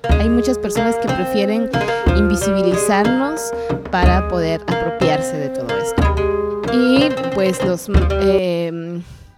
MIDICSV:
0, 0, Header, 1, 5, 480
1, 0, Start_track
1, 0, Tempo, 653595
1, 73, Time_signature, 6, 3, 24, 8
1, 6159, End_track
2, 0, Start_track
2, 0, Title_t, "Ney"
2, 0, Program_c, 0, 77
2, 79, Note_on_c, 0, 68, 76
2, 558, Note_on_c, 0, 70, 76
2, 569, Note_off_c, 0, 68, 0
2, 794, Note_off_c, 0, 70, 0
2, 798, Note_on_c, 0, 72, 80
2, 1272, Note_on_c, 0, 70, 78
2, 1283, Note_off_c, 0, 72, 0
2, 1376, Note_off_c, 0, 70, 0
2, 1380, Note_on_c, 0, 70, 77
2, 1513, Note_on_c, 0, 65, 80
2, 1524, Note_off_c, 0, 70, 0
2, 1770, Note_on_c, 0, 67, 71
2, 1781, Note_off_c, 0, 65, 0
2, 2008, Note_on_c, 0, 68, 74
2, 2019, Note_off_c, 0, 67, 0
2, 2250, Note_on_c, 0, 70, 71
2, 2261, Note_off_c, 0, 68, 0
2, 2783, Note_off_c, 0, 70, 0
2, 2913, Note_on_c, 0, 70, 59
2, 2963, Note_on_c, 0, 68, 74
2, 2974, Note_off_c, 0, 70, 0
2, 3440, Note_off_c, 0, 68, 0
2, 3455, Note_on_c, 0, 70, 67
2, 3686, Note_on_c, 0, 72, 75
2, 3697, Note_off_c, 0, 70, 0
2, 4162, Note_on_c, 0, 70, 79
2, 4173, Note_off_c, 0, 72, 0
2, 4414, Note_on_c, 0, 68, 76
2, 4425, Note_off_c, 0, 70, 0
2, 4508, Note_off_c, 0, 68, 0
2, 4513, Note_on_c, 0, 68, 76
2, 4887, Note_on_c, 0, 70, 77
2, 4898, Note_off_c, 0, 68, 0
2, 5121, Note_on_c, 0, 72, 74
2, 5132, Note_off_c, 0, 70, 0
2, 5658, Note_off_c, 0, 72, 0
2, 5836, Note_on_c, 0, 67, 74
2, 5926, Note_off_c, 0, 67, 0
2, 5930, Note_on_c, 0, 67, 76
2, 6159, Note_off_c, 0, 67, 0
2, 6159, End_track
3, 0, Start_track
3, 0, Title_t, "Lute"
3, 0, Program_c, 1, 24
3, 28, Note_on_c, 1, 58, 65
3, 76, Note_off_c, 1, 58, 0
3, 84, Note_on_c, 1, 56, 95
3, 563, Note_on_c, 1, 58, 86
3, 574, Note_off_c, 1, 56, 0
3, 798, Note_off_c, 1, 58, 0
3, 801, Note_on_c, 1, 60, 97
3, 1271, Note_off_c, 1, 60, 0
3, 1274, Note_on_c, 1, 58, 94
3, 1327, Note_off_c, 1, 58, 0
3, 1327, Note_on_c, 1, 56, 77
3, 1378, Note_off_c, 1, 56, 0
3, 1380, Note_on_c, 1, 58, 94
3, 1521, Note_off_c, 1, 58, 0
3, 1529, Note_on_c, 1, 53, 81
3, 1770, Note_off_c, 1, 53, 0
3, 1773, Note_on_c, 1, 55, 81
3, 2008, Note_off_c, 1, 55, 0
3, 2011, Note_on_c, 1, 56, 77
3, 2239, Note_on_c, 1, 58, 90
3, 2250, Note_off_c, 1, 56, 0
3, 2748, Note_off_c, 1, 58, 0
3, 2980, Note_on_c, 1, 56, 84
3, 3462, Note_off_c, 1, 56, 0
3, 3462, Note_on_c, 1, 58, 82
3, 3680, Note_off_c, 1, 58, 0
3, 3683, Note_on_c, 1, 60, 86
3, 4174, Note_off_c, 1, 60, 0
3, 4179, Note_on_c, 1, 58, 82
3, 4414, Note_off_c, 1, 58, 0
3, 4418, Note_on_c, 1, 56, 84
3, 4440, Note_on_c, 1, 55, 75
3, 4460, Note_off_c, 1, 56, 0
3, 4495, Note_off_c, 1, 55, 0
3, 4531, Note_on_c, 1, 56, 86
3, 4900, Note_off_c, 1, 56, 0
3, 4903, Note_on_c, 1, 58, 80
3, 5136, Note_off_c, 1, 58, 0
3, 5149, Note_on_c, 1, 60, 89
3, 5185, Note_off_c, 1, 60, 0
3, 5217, Note_on_c, 1, 60, 64
3, 5247, Note_off_c, 1, 60, 0
3, 5266, Note_on_c, 1, 60, 70
3, 5299, Note_off_c, 1, 60, 0
3, 5314, Note_on_c, 1, 60, 55
3, 5349, Note_off_c, 1, 60, 0
3, 5373, Note_on_c, 1, 60, 59
3, 5407, Note_off_c, 1, 60, 0
3, 5422, Note_on_c, 1, 60, 52
3, 5459, Note_off_c, 1, 60, 0
3, 5476, Note_on_c, 1, 60, 60
3, 5513, Note_off_c, 1, 60, 0
3, 5531, Note_on_c, 1, 60, 59
3, 5568, Note_off_c, 1, 60, 0
3, 5579, Note_on_c, 1, 60, 70
3, 5619, Note_off_c, 1, 60, 0
3, 5851, Note_on_c, 1, 55, 87
3, 5883, Note_off_c, 1, 55, 0
3, 5886, Note_on_c, 1, 53, 72
3, 5938, Note_off_c, 1, 53, 0
3, 5949, Note_on_c, 1, 55, 81
3, 6159, Note_off_c, 1, 55, 0
3, 6159, End_track
4, 0, Start_track
4, 0, Title_t, "Frame drum"
4, 68, Note_on_c, 9, 64, 74
4, 142, Note_off_c, 9, 64, 0
4, 553, Note_on_c, 9, 64, 53
4, 626, Note_off_c, 9, 64, 0
4, 790, Note_on_c, 9, 64, 65
4, 863, Note_off_c, 9, 64, 0
4, 1275, Note_on_c, 9, 64, 64
4, 1348, Note_off_c, 9, 64, 0
4, 1517, Note_on_c, 9, 64, 77
4, 1590, Note_off_c, 9, 64, 0
4, 1992, Note_on_c, 9, 64, 54
4, 2065, Note_off_c, 9, 64, 0
4, 2235, Note_on_c, 9, 64, 66
4, 2309, Note_off_c, 9, 64, 0
4, 2718, Note_on_c, 9, 64, 66
4, 2791, Note_off_c, 9, 64, 0
4, 2955, Note_on_c, 9, 64, 83
4, 3029, Note_off_c, 9, 64, 0
4, 3438, Note_on_c, 9, 64, 60
4, 3511, Note_off_c, 9, 64, 0
4, 3682, Note_on_c, 9, 64, 65
4, 3755, Note_off_c, 9, 64, 0
4, 4389, Note_on_c, 9, 64, 90
4, 4463, Note_off_c, 9, 64, 0
4, 4879, Note_on_c, 9, 64, 60
4, 4952, Note_off_c, 9, 64, 0
4, 5112, Note_on_c, 9, 64, 63
4, 5186, Note_off_c, 9, 64, 0
4, 5599, Note_on_c, 9, 64, 65
4, 5673, Note_off_c, 9, 64, 0
4, 5833, Note_on_c, 9, 64, 92
4, 5906, Note_off_c, 9, 64, 0
4, 6159, End_track
5, 0, Start_track
5, 0, Title_t, "Tombak"
5, 71, Note_on_c, 9, 64, 75
5, 144, Note_off_c, 9, 64, 0
5, 558, Note_on_c, 9, 63, 63
5, 631, Note_off_c, 9, 63, 0
5, 795, Note_on_c, 9, 63, 65
5, 868, Note_off_c, 9, 63, 0
5, 1280, Note_on_c, 9, 63, 63
5, 1353, Note_off_c, 9, 63, 0
5, 1516, Note_on_c, 9, 64, 87
5, 1589, Note_off_c, 9, 64, 0
5, 1998, Note_on_c, 9, 63, 61
5, 2072, Note_off_c, 9, 63, 0
5, 2238, Note_on_c, 9, 63, 67
5, 2312, Note_off_c, 9, 63, 0
5, 2473, Note_on_c, 9, 63, 52
5, 2546, Note_off_c, 9, 63, 0
5, 2591, Note_on_c, 9, 62, 58
5, 2664, Note_off_c, 9, 62, 0
5, 2713, Note_on_c, 9, 63, 64
5, 2787, Note_off_c, 9, 63, 0
5, 2831, Note_on_c, 9, 62, 80
5, 2904, Note_off_c, 9, 62, 0
5, 2959, Note_on_c, 9, 64, 82
5, 3032, Note_off_c, 9, 64, 0
5, 3436, Note_on_c, 9, 63, 62
5, 3509, Note_off_c, 9, 63, 0
5, 3682, Note_on_c, 9, 63, 67
5, 3755, Note_off_c, 9, 63, 0
5, 4396, Note_on_c, 9, 64, 92
5, 4470, Note_off_c, 9, 64, 0
5, 4873, Note_on_c, 9, 63, 71
5, 4946, Note_off_c, 9, 63, 0
5, 5115, Note_on_c, 9, 63, 75
5, 5188, Note_off_c, 9, 63, 0
5, 5595, Note_on_c, 9, 63, 68
5, 5668, Note_off_c, 9, 63, 0
5, 5833, Note_on_c, 9, 64, 90
5, 5906, Note_off_c, 9, 64, 0
5, 6159, End_track
0, 0, End_of_file